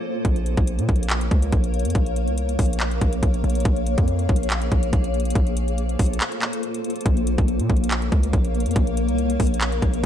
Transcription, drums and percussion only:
0.25 kick, closed hi-hat
0.36 closed hi-hat
0.46 closed hi-hat
0.57 kick, closed hi-hat
0.67 closed hi-hat
0.79 closed hi-hat
0.89 kick, closed hi-hat
0.96 closed hi-hat
1.03 closed hi-hat
1.10 clap, closed hi-hat
1.21 closed hi-hat
1.31 kick, closed hi-hat
1.42 closed hi-hat
1.52 kick, closed hi-hat
1.64 closed hi-hat
1.74 closed hi-hat
1.79 closed hi-hat
1.85 closed hi-hat
1.90 closed hi-hat
1.95 kick, closed hi-hat
2.06 closed hi-hat
2.16 closed hi-hat
2.28 closed hi-hat
2.38 closed hi-hat
2.49 closed hi-hat
2.59 kick, closed hi-hat, open hi-hat
2.66 closed hi-hat
2.73 closed hi-hat
2.80 clap, closed hi-hat
2.91 closed hi-hat
3.01 kick, closed hi-hat
3.13 closed hi-hat
3.23 kick, closed hi-hat
3.34 closed hi-hat
3.44 closed hi-hat
3.50 closed hi-hat
3.55 closed hi-hat
3.60 closed hi-hat
3.65 kick, closed hi-hat
3.76 closed hi-hat
3.86 closed hi-hat
3.98 kick, closed hi-hat
4.08 closed hi-hat
4.19 closed hi-hat
4.29 kick, closed hi-hat
4.36 closed hi-hat
4.43 closed hi-hat
4.50 clap, closed hi-hat
4.62 closed hi-hat
4.72 kick, closed hi-hat
4.83 closed hi-hat
4.93 kick, closed hi-hat
5.04 closed hi-hat
5.14 closed hi-hat
5.20 closed hi-hat
5.25 closed hi-hat
5.30 closed hi-hat
5.35 kick, closed hi-hat
5.47 closed hi-hat
5.57 closed hi-hat
5.68 closed hi-hat
5.78 closed hi-hat
5.89 closed hi-hat
5.99 kick, closed hi-hat, open hi-hat
6.06 closed hi-hat
6.13 closed hi-hat
6.21 clap, closed hi-hat
6.32 closed hi-hat
6.42 clap, closed hi-hat
6.53 closed hi-hat
6.63 closed hi-hat
6.74 closed hi-hat
6.84 closed hi-hat
6.90 closed hi-hat
6.96 closed hi-hat
7.01 closed hi-hat
7.06 kick, closed hi-hat
7.17 closed hi-hat
7.27 closed hi-hat
7.38 kick, closed hi-hat
7.48 closed hi-hat
7.59 closed hi-hat
7.69 kick, closed hi-hat
7.77 closed hi-hat
7.84 closed hi-hat
7.91 clap, closed hi-hat
8.02 closed hi-hat
8.12 kick, closed hi-hat
8.23 closed hi-hat
8.33 kick, closed hi-hat
8.45 closed hi-hat
8.55 closed hi-hat
8.60 closed hi-hat
8.66 closed hi-hat
8.71 closed hi-hat
8.76 kick, closed hi-hat
8.87 closed hi-hat
8.97 closed hi-hat
9.08 closed hi-hat
9.18 closed hi-hat
9.30 closed hi-hat
9.40 kick, closed hi-hat, open hi-hat
9.47 closed hi-hat
9.54 closed hi-hat
9.61 clap, closed hi-hat
9.72 closed hi-hat
9.82 kick, closed hi-hat
9.94 closed hi-hat

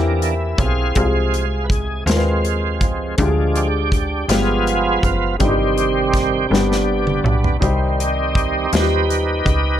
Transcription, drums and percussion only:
0.22 closed hi-hat
0.58 kick, closed hi-hat
0.95 kick, closed hi-hat
1.34 closed hi-hat
1.70 kick, closed hi-hat
2.07 snare, closed hi-hat
2.45 closed hi-hat
2.81 kick, closed hi-hat
3.18 kick, closed hi-hat
3.56 closed hi-hat
3.92 kick, closed hi-hat
4.29 snare, closed hi-hat
4.67 closed hi-hat
5.03 kick, closed hi-hat
5.40 kick, closed hi-hat
5.78 closed hi-hat
6.14 kick, snare, closed hi-hat
6.54 snare
6.72 snare
7.07 mid tom
7.26 mid tom
7.44 floor tom
7.62 kick, closed hi-hat
8.00 closed hi-hat
8.35 kick, closed hi-hat
8.73 snare, closed hi-hat
9.10 closed hi-hat
9.46 kick, closed hi-hat

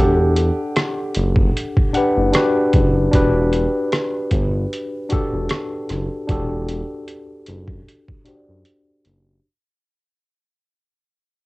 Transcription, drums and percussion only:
0.36 closed hi-hat
0.76 cross-stick, closed hi-hat
1.15 closed hi-hat
1.36 kick
1.57 closed hi-hat
1.77 kick
1.94 closed hi-hat
2.33 cross-stick, closed hi-hat
2.73 kick, closed hi-hat
3.13 kick, closed hi-hat
3.53 closed hi-hat
3.92 cross-stick, closed hi-hat
4.31 kick, closed hi-hat
4.73 closed hi-hat
5.10 kick, closed hi-hat
5.49 cross-stick, closed hi-hat
5.89 cross-stick, closed hi-hat
6.29 kick, closed hi-hat
6.69 closed hi-hat
7.08 closed hi-hat
7.46 closed hi-hat
7.68 kick
7.88 closed hi-hat
8.08 kick
8.26 closed hi-hat
8.65 closed hi-hat
9.05 closed hi-hat

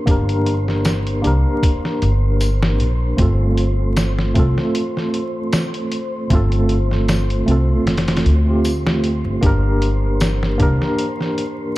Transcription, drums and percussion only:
0.07 kick, closed hi-hat
0.29 closed hi-hat
0.46 closed hi-hat
0.68 snare
0.85 snare, closed hi-hat, tambourine
1.07 closed hi-hat
1.24 closed hi-hat
1.63 kick, closed hi-hat
1.85 snare
2.02 closed hi-hat
2.40 closed hi-hat, tambourine
2.63 snare
2.80 closed hi-hat
3.18 kick, closed hi-hat
3.58 closed hi-hat
3.97 snare, closed hi-hat, tambourine
4.19 snare
4.35 kick, closed hi-hat
4.58 snare
4.75 closed hi-hat
4.97 snare
5.14 closed hi-hat
5.53 snare, closed hi-hat, tambourine
5.74 closed hi-hat
5.92 closed hi-hat
6.30 kick, closed hi-hat
6.52 closed hi-hat
6.69 closed hi-hat
6.91 snare
7.09 snare, closed hi-hat, tambourine
7.30 closed hi-hat
7.48 closed hi-hat
7.87 snare, closed hi-hat
7.97 snare, closed hi-hat
8.08 snare, closed hi-hat
8.17 snare, closed hi-hat
8.26 closed hi-hat
8.65 closed hi-hat, tambourine
8.87 snare
9.04 closed hi-hat
9.43 kick, closed hi-hat
9.82 closed hi-hat
10.20 snare, closed hi-hat, tambourine
10.43 snare
10.60 kick, closed hi-hat
10.82 snare
10.99 closed hi-hat
11.21 snare
11.38 closed hi-hat

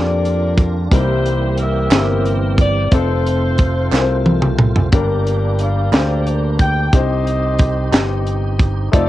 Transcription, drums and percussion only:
0.25 closed hi-hat
0.58 kick, closed hi-hat
0.92 kick, closed hi-hat
1.26 closed hi-hat
1.58 closed hi-hat
1.91 snare, clap, closed hi-hat
2.26 closed hi-hat
2.58 kick, closed hi-hat
2.92 kick, closed hi-hat
3.26 closed hi-hat
3.58 kick, closed hi-hat
3.92 snare, clap
4.26 high tom
4.42 mid tom
4.59 mid tom
4.76 floor tom
4.92 kick, closed hi-hat
5.27 closed hi-hat
5.59 closed hi-hat
5.93 snare, clap, closed hi-hat
6.27 closed hi-hat
6.59 kick, closed hi-hat
6.93 kick, closed hi-hat
7.27 closed hi-hat
7.59 kick, closed hi-hat
7.93 snare, clap, closed hi-hat
8.27 closed hi-hat
8.59 kick, closed hi-hat
8.93 kick, closed hi-hat

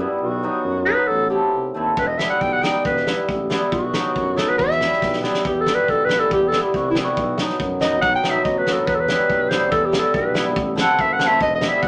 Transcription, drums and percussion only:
1.97 kick
2.19 snare
2.41 kick
2.64 snare
2.85 kick
2.97 snare
3.07 snare
3.29 kick
3.50 snare
3.72 kick
3.94 snare
4.16 kick
4.38 snare
4.59 kick
4.71 snare
4.81 snare
4.92 snare
5.02 kick, snare
5.13 snare
5.23 snare
5.34 snare
5.45 kick
5.66 snare
5.88 kick
6.09 snare
6.31 kick
6.52 snare
6.74 kick
6.95 snare
7.17 kick
7.38 snare
7.49 snare
7.60 kick
7.81 snare
8.02 kick
8.24 snare
8.45 kick
8.67 snare
8.87 kick
9.08 snare
9.30 kick
9.51 snare
9.72 kick
9.93 snare
10.14 kick
10.35 snare
10.56 kick
10.78 snare
10.99 kick
11.20 snare
11.41 kick
11.61 snare
11.83 kick

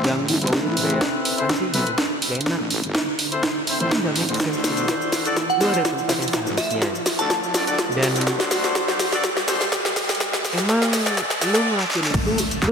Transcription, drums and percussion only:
0.04 kick, snare, closed hi-hat
0.28 open hi-hat
0.42 closed hi-hat
0.47 closed hi-hat
0.53 kick, snare, closed hi-hat
0.77 open hi-hat
0.90 closed hi-hat
1.01 kick, snare, closed hi-hat
1.25 open hi-hat
1.38 closed hi-hat
1.49 kick, snare, closed hi-hat
1.74 open hi-hat
1.87 closed hi-hat
1.98 kick, snare, closed hi-hat
2.22 open hi-hat
2.35 closed hi-hat
2.41 closed hi-hat
2.46 kick, snare
2.70 open hi-hat
2.84 closed hi-hat
2.95 kick, snare, closed hi-hat
3.19 open hi-hat
3.32 closed hi-hat
3.43 kick, snare, closed hi-hat
3.67 open hi-hat
3.80 closed hi-hat
3.91 kick, snare, closed hi-hat
4.16 open hi-hat
4.29 closed hi-hat
4.34 closed hi-hat
4.40 kick, snare, closed hi-hat, shaker
4.53 shaker
4.64 snare, open hi-hat, shaker
4.77 closed hi-hat, shaker
4.88 kick, snare, closed hi-hat, shaker
5.02 shaker
5.12 snare, open hi-hat, shaker
5.25 closed hi-hat, shaker
5.37 kick, snare, closed hi-hat, shaker
5.50 shaker
5.61 snare, open hi-hat, shaker
5.74 closed hi-hat, shaker
5.85 kick, snare, closed hi-hat, shaker
5.98 shaker
6.09 snare, open hi-hat, shaker
6.22 closed hi-hat, shaker
6.28 closed hi-hat
6.33 kick, snare, closed hi-hat, shaker
6.47 shaker
6.58 snare, open hi-hat, shaker
6.71 closed hi-hat, shaker
6.82 kick, snare, closed hi-hat, shaker
6.95 shaker
7.06 snare, open hi-hat, shaker
7.19 closed hi-hat, shaker
7.30 kick, snare, closed hi-hat, shaker
7.43 shaker
7.54 snare, open hi-hat, shaker
7.67 closed hi-hat, shaker
7.78 kick, snare, closed hi-hat, shaker
7.92 shaker
8.03 snare, open hi-hat, shaker
8.16 closed hi-hat, shaker
8.21 closed hi-hat
8.27 kick, snare, closed hi-hat, shaker
8.40 snare, shaker
8.51 snare, open hi-hat, shaker
8.64 snare, closed hi-hat, shaker
8.75 kick, snare, closed hi-hat, shaker
8.88 snare, shaker
8.99 snare, open hi-hat, shaker
9.12 snare, closed hi-hat, shaker
9.24 kick, snare, closed hi-hat, shaker
9.37 snare, shaker
9.48 snare, open hi-hat, shaker
9.61 snare, closed hi-hat, shaker
9.72 kick, snare, closed hi-hat, shaker
9.85 snare, shaker
9.96 snare, open hi-hat, shaker
10.09 snare, closed hi-hat, shaker
10.15 closed hi-hat
10.20 kick, snare, closed hi-hat, shaker
10.33 snare, shaker
10.45 snare, open hi-hat, shaker
10.58 snare, closed hi-hat, shaker
10.69 kick, snare, closed hi-hat, shaker
10.82 snare, shaker
10.93 snare, open hi-hat, shaker
11.06 snare, closed hi-hat, shaker
11.17 kick, snare, closed hi-hat, shaker
11.30 snare, shaker
11.41 snare, open hi-hat, shaker
11.54 snare, closed hi-hat, shaker
11.79 snare
11.90 snare
12.03 snare
12.14 kick, closed hi-hat, crash, shaker
12.27 shaker
12.38 open hi-hat, shaker
12.51 closed hi-hat, shaker
12.62 kick, clap, closed hi-hat, shaker

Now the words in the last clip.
ganggu baunya tuh kayak apaan sih? gitu gak enak. Kan gak make sense gitu ya. Lu ada tempat yang seharusnya dan emang lu ngelakuin itu, lu